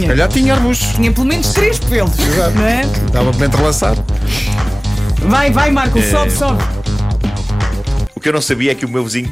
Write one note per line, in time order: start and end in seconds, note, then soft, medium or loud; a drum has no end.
0.05 0.12 G#2 medium
0.05 kick loud
0.05 closed hi-hat soft
0.18 0.29 G#1 medium
0.18 0.32 G#2 medium
0.18 closed hi-hat soft
0.31 0.52 F#1 medium
0.31 0.35 D#3 medium
0.31 open hi-hat loud
0.43 0.57 G#2 loud
0.43 closed hi-hat soft
0.56 0.70 F#2 medium
0.56 kick loud
0.56 clap loud
0.56 closed hi-hat soft
0.69 0.75 G#2 loud
0.69 closed hi-hat soft
0.81 1.02 G#1 loud
0.81 0.92 G#2 loud
0.81 open hi-hat loud
0.94 1.08 G#2 medium
0.94 closed hi-hat soft
1.06 1.10 A#2 medium
1.06 kick loud
1.06 closed hi-hat soft
1.19 1.23 G#2 medium
1.19 closed hi-hat soft
1.31 1.53 F#1 medium
1.31 1.39 G#2 medium
1.31 open hi-hat loud
1.44 1.51 G#2 loud
1.44 closed hi-hat soft
1.56 1.67 D#3 loud
1.56 kick loud
1.56 clap loud
1.56 closed hi-hat soft
1.69 1.76 B2 medium
1.69 closed hi-hat soft
1.82 2.03 G#1 loud
1.82 1.89 B2 loud
1.82 kick medium
1.82 open hi-hat loud
1.94 2.05 G#2 medium
1.94 closed hi-hat soft
2.07 2.14 G#2 medium
2.07 kick loud
2.07 closed hi-hat soft
2.20 2.30 G#1 loud
2.20 2.34 G#2 medium
2.20 closed hi-hat soft
2.32 2.54 F#1 medium
2.32 2.36 D#3 medium
2.32 open hi-hat loud
2.45 2.59 G#2 loud
2.45 closed hi-hat soft
2.57 2.72 F#2 medium
2.57 kick loud
2.57 clap loud
2.57 closed hi-hat soft
2.70 2.77 G#2 loud
2.70 closed hi-hat soft
2.83 3.04 G#1 medium
2.83 2.93 G#2 loud
2.83 open hi-hat loud
2.95 3.09 G#2 loud
2.95 closed hi-hat soft
3.08 3.12 A#2 medium
3.08 kick loud
3.08 closed hi-hat soft
3.21 3.35 G#2 medium
3.21 snare medium
3.21 closed hi-hat soft
3.21 mid tom medium
3.33 3.54 F#1 medium
3.33 3.37 F#2 loud
3.33 open hi-hat loud
3.46 3.60 G#2 loud
3.46 closed hi-hat soft
3.58 3.73 F#2 medium
3.58 kick loud
3.58 clap loud
3.58 closed hi-hat soft
3.71 3.78 G#2 loud
3.71 closed hi-hat soft
3.83 4.05 G#1 medium
3.83 3.94 C#3 loud
3.83 kick medium
3.83 open hi-hat loud
3.96 4.00 G#2 loud
3.96 closed hi-hat soft
4.09 4.16 G#2 medium
4.09 kick loud
4.09 closed hi-hat medium
4.21 4.32 G#1 medium
4.21 4.35 G#2 medium
4.21 closed hi-hat soft
4.34 4.55 F#1 medium
4.34 4.38 D#3 medium
4.34 open hi-hat loud
4.47 4.61 G#2 loud
4.47 closed hi-hat soft
4.59 4.73 F#2 medium
4.59 kick loud
4.59 clap loud
4.59 closed hi-hat soft
4.72 4.79 G#2 loud
4.72 closed hi-hat soft
4.84 5.05 G#1 medium
4.84 4.95 G#2 loud
4.84 open hi-hat loud
4.97 5.11 G#2 medium
4.97 closed hi-hat soft
5.09 5.14 A#2 medium
5.09 kick loud
5.09 closed hi-hat medium
5.22 5.36 G#2 medium
5.22 closed hi-hat soft
5.35 5.56 F#1 medium
5.35 5.39 F#2 loud
5.35 open hi-hat loud
5.48 5.62 G#2 medium
5.48 closed hi-hat soft
5.60 5.74 F#2 medium
5.60 kick loud
5.60 clap loud
5.60 closed hi-hat soft
5.73 5.80 G#2 loud
5.73 closed hi-hat soft
5.85 6.06 G#1 medium
5.85 5.96 C#3 loud
5.85 kick medium
5.85 mid tom medium
5.85 open hi-hat loud
5.98 6.02 G#2 loud
5.98 snare medium
5.98 closed hi-hat medium
6.10 6.17 G#2 medium
6.10 kick loud
6.10 closed hi-hat medium
6.23 6.34 G#1 medium
6.23 6.37 G#2 medium
6.23 closed hi-hat soft
6.36 6.57 F#1 medium
6.36 6.40 D#3 medium
6.36 open hi-hat loud
6.48 6.62 G#2 loud
6.48 closed hi-hat medium
6.61 6.75 F#2 medium
6.61 kick loud
6.61 clap loud
6.61 closed hi-hat medium
6.74 6.80 G#2 loud
6.74 closed hi-hat soft
6.86 7.07 G#1 loud
6.86 6.97 G#2 loud
6.86 open hi-hat loud
6.99 7.13 G#2 loud
6.99 closed hi-hat medium
7.11 7.15 A#2 medium
7.11 kick loud
7.11 closed hi-hat medium
7.24 7.38 G#2 medium
7.24 snare medium
7.24 closed hi-hat soft
7.24 mid tom medium
7.36 7.58 F#1 medium
7.36 7.41 F#2 loud
7.36 open hi-hat loud
7.49 7.63 G#2 loud
7.49 closed hi-hat medium
7.62 7.76 F#2 medium
7.62 kick loud
7.62 clap loud
7.62 closed hi-hat medium
7.74 7.81 G#2 loud
7.74 closed hi-hat soft
7.87 8.07 G#1 medium
7.87 7.97 C#3 loud
7.87 kick medium
7.87 open hi-hat loud
8.00 8.04 G#2 loud
8.00 closed hi-hat medium